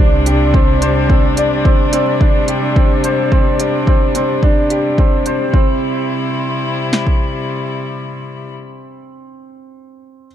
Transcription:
0.00 1.06 C2 medium
0.00 5.50 C3 medium
0.00 5.49 G3 medium
0.00 0.54 C4 medium
0.00 0.14 D4 medium
0.00 5.50 D4 medium
0.00 0.26 G4 medium
0.00 0.82 C5 medium
0.00 1.37 D5 medium
0.26 0.42 G4 medium
0.26 closed hi-hat medium
0.54 0.80 C4 medium
0.54 kick loud
0.82 1.08 C5 medium
0.82 closed hi-hat medium
1.09 1.36 C4 medium
1.09 kick medium
1.37 1.53 D5 medium
1.37 closed hi-hat medium
1.65 1.91 C4 medium
1.65 kick loud
1.93 2.08 C4 medium
1.93 closed hi-hat medium
2.21 2.36 D4 medium
2.21 kick medium
2.48 2.64 G4 medium
2.48 closed hi-hat medium
2.76 3.02 C4 medium
2.76 kick loud
3.04 3.30 C5 medium
3.04 closed hi-hat medium
3.32 3.58 C4 medium
3.32 kick medium
3.60 3.75 D5 medium
3.60 closed hi-hat medium
3.87 4.14 C4 medium
3.87 kick medium
4.15 4.31 C4 medium
4.15 closed hi-hat medium
4.43 4.59 D4 medium
4.43 kick medium
4.70 4.86 G4 medium
4.70 closed hi-hat soft
4.98 5.25 C4 medium
4.98 kick medium
5.26 5.52 C5 medium
5.26 closed hi-hat soft
5.53 8.52 C3 medium
5.53 8.52 G3 medium
5.53 5.79 C4 medium
5.53 8.52 E4 medium
5.53 kick medium
6.93 snare soft
7.07 kick medium

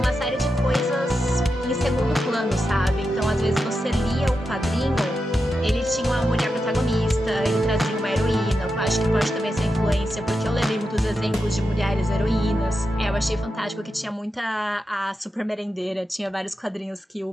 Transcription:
0.04 5.65 D3 medium
0.04 2.84 F3 medium
0.04 5.65 B3 medium
0.04 2.84 F4 medium
0.04 2.84 B4 medium
0.04 0.71 D5 loud
0.04 0.77 D5 loud
0.04 kick loud
0.04 closed hi-hat medium
0.22 closed hi-hat soft
0.40 0.54 B1 medium
0.40 open hi-hat medium
0.57 0.71 B1 medium
0.57 closed hi-hat soft
0.75 1.42 B4 loud
0.75 1.45 B4 loud
0.75 snare loud
0.75 clap medium
0.75 closed hi-hat medium
0.93 closed hi-hat soft
1.10 1.24 B1 medium
1.10 open hi-hat medium
1.28 1.42 B1 medium
1.28 closed hi-hat soft
1.46 2.00 B4 loud
1.46 1.95 B4 loud
1.46 kick loud
1.46 closed hi-hat medium
1.63 closed hi-hat soft
1.81 1.95 F1 loud
1.81 open hi-hat medium
1.98 2.13 B1 medium
1.98 2.53 A4 loud
1.98 2.48 A4 medium
1.98 closed hi-hat soft
2.16 snare loud
2.16 clap medium
2.16 closed hi-hat medium
2.34 closed hi-hat soft
2.51 2.65 A1 medium
2.51 3.93 G4 medium
2.51 3.89 G4 medium
2.51 open hi-hat medium
2.69 2.83 F1 medium
2.69 closed hi-hat soft
2.87 5.66 G3 medium
2.87 11.30 E4 medium
2.87 5.66 G4 medium
2.87 kick loud
2.87 closed hi-hat medium
3.04 closed hi-hat soft
3.22 3.36 E1 medium
3.22 open hi-hat medium
3.40 3.54 E1 medium
3.40 closed hi-hat soft
3.57 snare loud
3.57 clap loud
3.57 closed hi-hat medium
3.75 closed hi-hat soft
3.93 4.07 E1 loud
3.93 open hi-hat medium
4.10 4.24 E1 medium
4.10 closed hi-hat soft
4.28 kick loud
4.28 closed hi-hat medium
4.46 closed hi-hat soft
4.63 4.77 E2 loud
4.63 open hi-hat medium
4.81 4.95 E1 medium
4.81 closed hi-hat soft
4.98 5.65 B4 loud
4.98 snare loud
4.98 clap medium
4.98 closed hi-hat medium
5.16 closed hi-hat soft
5.34 5.48 D2 medium
5.34 kick loud
5.34 open hi-hat medium
5.51 5.66 E2 medium
5.51 closed hi-hat soft
5.69 11.30 C3 medium
5.69 11.30 E3 medium
5.69 11.30 A3 medium
5.69 11.30 A4 medium
5.69 6.36 C5 loud
5.69 kick loud
5.69 closed hi-hat medium
5.87 closed hi-hat soft
6.04 6.19 A1 medium
6.04 open hi-hat medium
6.22 6.36 A1 medium
6.22 closed hi-hat soft
6.39 6.72 B4 loud
6.39 6.76 B4 loud
6.39 snare loud
6.39 clap loud
6.39 closed hi-hat medium
6.57 closed hi-hat soft
6.75 6.89 A1 loud
6.75 10.59 A4 loud
6.75 10.63 A4 loud
6.75 open hi-hat medium
6.93 7.07 A1 medium
6.93 closed hi-hat soft
7.10 kick loud
7.10 closed hi-hat medium
7.28 closed hi-hat soft
7.46 7.60 A2 loud
7.46 open hi-hat medium
7.63 7.77 A1 medium
7.63 closed hi-hat soft
7.81 snare loud
7.81 clap loud
7.81 closed hi-hat medium
7.98 closed hi-hat soft
8.16 8.30 G1 loud
8.16 open hi-hat medium
8.34 8.48 A2 medium
8.34 closed hi-hat soft
8.51 kick loud
8.51 closed hi-hat medium
8.69 closed hi-hat soft
8.87 9.01 A1 medium
8.87 open hi-hat medium
9.04 9.18 A1 medium
9.04 closed hi-hat soft
9.22 snare loud
9.22 clap loud
9.22 closed hi-hat loud
9.40 closed hi-hat soft
9.57 9.71 A1 loud
9.57 open hi-hat medium
9.75 9.89 A1 medium
9.75 closed hi-hat soft
9.92 kick loud
9.92 closed hi-hat medium
10.10 closed hi-hat soft
10.28 10.42 A2 medium
10.28 open hi-hat medium
10.46 10.60 A1 medium
10.46 closed hi-hat soft
10.63 snare loud
10.63 clap loud
10.63 closed hi-hat loud
10.81 closed hi-hat soft
10.98 11.12 A2 medium
10.98 kick loud
10.98 open hi-hat medium
11.16 11.30 A2 medium
11.16 closed hi-hat soft
11.34 13.42 A1 loud
11.34 14.11 C#3 medium
11.34 14.11 E3 medium
11.34 14.11 A3 medium
11.34 14.11 E4 medium
11.34 14.11 A4 loud
11.34 snare loud
11.34 ride bell medium

